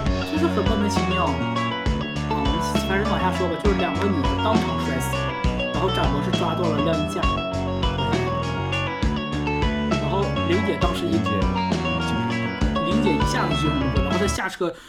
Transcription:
<<
  \new Staff \with { instrumentName = "Clean electric guitar" } { \time 6/8 \key fis \phrygian \tempo 4. = 67 cis''16 e''8 cis''16 b'16 ais'16 fis'16 cis''16 ais'8 cis''16 b'16~ | b'16 cis''8 a'16 b'8 e''8 d''16 cis''16 e''8 | cis''16 e''8 cis''16 b'16 ais'16 fis'16 cis''16 ais'8 cis''16 b'16~ | b'16 cis''8 a'16 b'8 e''8 d''16 cis''16 e''8 |
cis''16 e''8 cis''16 b'16 ais'16 fis'16 cis''16 ais'8 cis''16 b'16~ | b'16 cis''8 a'16 b'8 e''8 d''16 cis''16 e''8 | cis''16 e''8 cis''16 b'16 ais'16 fis'16 cis''16 ais'8 cis''16 b'16~ | b'16 cis''8 a'16 b'8 e''8 d''16 cis''16 e''8 | }
  \new Staff \with { instrumentName = "Clean electric guitar" } { \time 6/8 \key fis \phrygian << { r4 ais4 cis'8 e'8 | r4 a4 cis'8 e'8 | <fis ais cis' e'>4 ais4 cis'8 d'16 e'16 | r4 a2 |
r4 ais4 cis'8 d'16 e'16 | r4 a4 cis'8 e'8 | r4 g16 ais8. cis'8 e'8 | r4 g16 a8. cis'8 e'8 | } \\ { fis,8 fis4 fis4. | d,8 d4 r4. | fis,8 fis4 fis4. | b,8 d4 b,8 a,8 g,8 |
fis,8 fis4 fis4. | d,8 d4 r4. | fis,8 fis4 fis4. | d,8 d4 r4. | } >> }
  \new Staff \with { instrumentName = "Picked electric bass" } { \clef bass \time 6/8 \key fis \phrygian fis,16 r16 fis,8 fis,8 e,8. ais,8 r16 | d,16 r16 d,8 d,8 cis,8. f,8 r16 | fis,16 r16 fis,8 fis,8 e,8. c,8 r16 | b,,16 r16 b,,8 b,,8 a,,8. e,8 r16 |
fis,,16 r16 fis,,8 fis,,8 e,,8. fis,,8 r16 | d,16 r16 d,8 d,8 cis,8. fis,8 r16 | fis,16 r16 fis,8 fis,8 e,8. ais,8 r16 | d,16 r16 d,8 d,8 cis,8. fis,8 r16 | }
  \new DrumStaff \with { instrumentName = "Drums" } \drummode { \time 6/8 <cymc bd>8 hh8 <hh bd>8 <hh sn>8 hh8 hh8 | <hh bd>8 hh8 <hh bd>8 <hh sn>8 hh8 hh8 | <hh bd>8 hh8 <hh bd>8 <hh sn>8 hh8 hh8 | <hh bd>8 hh8 <hh bd>8 <hh sn>8 hh8 hh8 |
<hh bd>8 hh8 <hh bd>8 <hh sn>8 hh8 hh8 | <hh bd>8 hh8 <hh bd>8 <hh sn>8 hh8 hh8 | <hh bd>8 hh8 <hh bd>8 <hh sn>8 hh8 hh8 | <hh bd>8 hh8 <hh bd>8 tommh16 tommh16 toml16 bd16 sn16 tomfh16 | }
>>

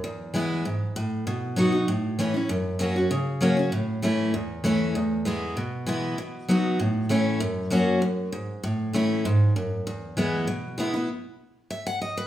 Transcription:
\new Staff \with { instrumentName = "Steel-string acoustic guitar" } { \time 4/4 \key e \major \tempo 4 = 196 << { r4 <e gis b e'>4 r2 | r4 <fis b dis' fis'>8 <dis' fis'>8 r4 <e a cis' e'>8 <cis' e'>8 | r4 <fis ais cis' fis'>8 <cis' fis'>8 r4 <fis ais cis' fis'>8 <cis' fis'>8 | r4 <e a cis' e'>4 r4 <e a cis' e'>4 |
r4 <e gis b e'>4 r4 <e gis b e'>4 | r4 <fis b dis' fis'>4 r4 <e a cis' e'>4 | r4 <fis ais cis' fis'>4 r2 | r4 <e a cis' e'>4 r2 |
r4 <e gis b e'>4 r4 <e gis b e'>8 <b e'>8 | r2 e''8 fis''8 dis''8 b'8 | } \\ { e,2 gis,4 a,4 | b,2 a,2 | fis,2 cis2 | a,2 e,2 |
e,2 b,2 | b,2 a,2 | fis,2 fis,4 gis,4 | a,2 gis,4 fis,4 |
e,2 b,2 | r1 | } >> }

